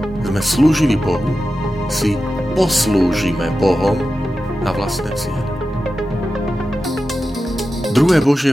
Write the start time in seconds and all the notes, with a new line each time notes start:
Already playing: F1 F2 C3 D#3 F3 G#3 D#4 G#4 C5 D#5 A#5 C6
0.03 G#4
0.15 mid tom
0.28 G4
0.40 C5
0.53 F4, mid tom
0.65 F4
0.78 C5
0.90 F4, mid tom
1.02 G#4
1.15 C5
1.27 mid tom
1.64 G#4, mid tom
1.89 C5
2.01 G#4, mid tom
2.14 C4
2.26 G4
2.39 C5, mid tom
2.51 F4
2.63 F4
2.76 C5, mid tom
2.88 D#4 F4
3.01 G#4
3.13 C5, mid tom
3.38 C4
3.50 mid tom
3.63 G#4
3.87 C4 C5, mid tom
4.00 G#4
4.25 G4, mid tom
4.37 C5
4.49 F4
4.62 F4, mid tom
4.74 C5
4.86 F4
4.99 G#4, mid tom
5.11 C5
5.36 mid tom
5.61 G#4
5.73 mid tom
5.86 C5, swell
5.98 G#4
6.10 G#3, mid tom
6.23 G4
6.35 C5
6.48 F4, mid tom
6.60 F4
6.73 C5
6.84 F2 C3 F3 C4 F4, tambourine
6.97 F1 G#4, tambourine
7.09 F1 C5, open hi-hat, tambourine
7.22 F1, tambourine
7.34 A#3, tambourine
7.46 F1 G#5, tambourine
7.58 F1 G#4, open hi-hat, tambourine
7.72 F1 C5, tambourine
7.84 G#3 C5, tambourine
7.96 F1 G#4, tambourine
8.09 F1, open hi-hat, tambourine
8.21 F1 G4, tambourine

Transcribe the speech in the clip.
sme slúžili Bohu, si poslúžime Bohom na vlastné ciele. Druhé Božie